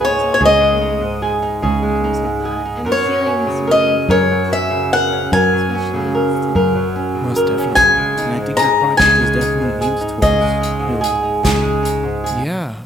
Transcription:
Already playing: fingered electric bass C#2, nylon-string guitar G#2 G#3 D#4
0.00 nylon-string guitar G#4
0.05 steel-string acoustic guitar C#5
0.20 nylon-string guitar D#4
0.34 steel-string acoustic guitar C#5
0.40 fingered electric bass C#2, nylon-string guitar C#3 G#4
0.45 steel-string acoustic guitar D#5
0.60 nylon-string guitar G#3
0.81 nylon-string guitar D#4
1.01 nylon-string guitar G#2
1.22 nylon-string guitar G#4
1.42 nylon-string guitar D#4
1.62 fingered electric bass C#2, nylon-string guitar C#3 G#4
1.83 nylon-string guitar G#3
2.04 nylon-string guitar D#4
2.24 nylon-string guitar G#2
2.45 nylon-string guitar G#4
2.65 nylon-string guitar D#4
2.85 nylon-string guitar F#2 A#4, fingered electric bass F#2
2.92 steel-string acoustic guitar C#5
3.06 nylon-string guitar F#3
3.27 nylon-string guitar C#4
3.47 nylon-string guitar C#3
3.67 nylon-string guitar A#4
3.71 steel-string acoustic guitar D#5
3.88 nylon-string guitar C#4
4.09 fingered electric bass F#2, nylon-string guitar F#2 A#4, steel-string acoustic guitar C#5
4.31 nylon-string guitar F#3
4.52 nylon-string guitar C#4, steel-string acoustic guitar E5
4.70 nylon-string guitar C#3
4.93 nylon-string guitar A#4, steel-string acoustic guitar F#5
5.13 nylon-string guitar C#4
5.32 fingered electric bass F#2, nylon-string guitar F#2 A#4, steel-string acoustic guitar G#5
5.53 nylon-string guitar F#3
5.75 nylon-string guitar C#4
5.94 nylon-string guitar C#3
6.15 nylon-string guitar A#4
6.34 nylon-string guitar C#4
6.55 nylon-string guitar F#2 A#4, fingered electric bass F#2
6.75 nylon-string guitar F#3
6.96 nylon-string guitar C#4
7.15 nylon-string guitar C#3
7.36 nylon-string guitar A#4
7.58 nylon-string guitar C#4
7.75 fingered electric bass C#2, nylon-string guitar C#3 G#4, steel-string acoustic guitar G#5, kick, closed hi-hat
7.98 nylon-string guitar G#3
8.17 nylon-string guitar D#4, closed hi-hat
8.38 nylon-string guitar G#2
8.57 nylon-string guitar G#4, steel-string acoustic guitar A#5, closed hi-hat
8.80 nylon-string guitar D#4
8.97 fingered electric bass C#2, nylon-string guitar C#3 G#4, steel-string acoustic guitar G#5, kick, snare, closed hi-hat
9.20 nylon-string guitar G#3
9.40 nylon-string guitar D#4, closed hi-hat
9.60 nylon-string guitar G#2
9.81 nylon-string guitar G#4, closed hi-hat
10.01 nylon-string guitar D#4
10.22 fingered electric bass C#2, nylon-string guitar C#3 G#4, steel-string acoustic guitar D#5, kick, closed hi-hat
10.41 nylon-string guitar G#3
10.61 nylon-string guitar D#4, closed hi-hat
10.80 nylon-string guitar G#2
11.01 nylon-string guitar G#4, closed hi-hat
11.23 nylon-string guitar D#4
11.43 fingered electric bass C#2, nylon-string guitar C#3 G#4, kick, snare, closed hi-hat
11.62 nylon-string guitar G#3
11.83 nylon-string guitar D#4, closed hi-hat
12.03 nylon-string guitar G#2
12.24 nylon-string guitar G#4, closed hi-hat

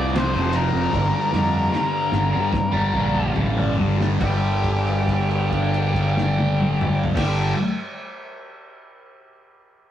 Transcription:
Already playing: fingered electric bass C2, distorted electric guitar F2 C3 F3, lead electric guitar D5
0.14 distorted electric guitar F2 C3 F3, lead electric guitar C5, snare, ride
0.34 fingered electric bass F1, distorted electric guitar C3 F3, snare
0.53 distorted electric guitar F2 C3 F3, lead electric guitar A#4, ride
0.72 fingered electric bass F1, distorted electric guitar C3 F3
0.92 fingered electric bass G1, distorted electric guitar G2 D3 G3, kick, snare
1.10 distorted electric guitar D3 G3
1.30 fingered electric bass F2, distorted electric guitar G2 D3, snare
1.34 distorted electric guitar G3
1.70 distorted electric guitar G2 D3 G3, snare
2.12 fingered electric bass G1, snare
2.31 fingered electric bass G2, distorted electric guitar D3 G3
2.52 muted distorted electric guitar stroke, kick, snare
2.71 fingered electric bass G1, distorted electric guitar G3, mid tom
2.76 distorted electric guitar D3
2.94 fingered electric bass A#1, distorted electric guitar G2 D3, kick
2.98 distorted electric guitar G3
3.15 mid tom
3.36 fingered electric bass A1, distorted electric guitar G2 D3 G3, floor tom
3.57 distorted electric guitar D3 G3, floor tom
3.78 fingered electric bass G1, distorted electric guitar G2 D3 G3, floor tom
3.98 distorted electric guitar D3 G3, snare
4.20 fingered electric bass G1, distorted electric guitar G2 D3 G3, lead electric guitar G4, kick, crash
4.64 kick, crash
4.87 crash
5.08 kick, crash
5.31 crash
5.51 kick, crash
5.74 crash
5.95 kick, crash
6.17 snare
6.39 high tom
6.60 mid tom
6.81 mid tom
7.04 floor tom
7.14 fingered electric bass G1, distorted electric guitar G2 D3 G3, lead electric guitar G4, kick, snare, crash

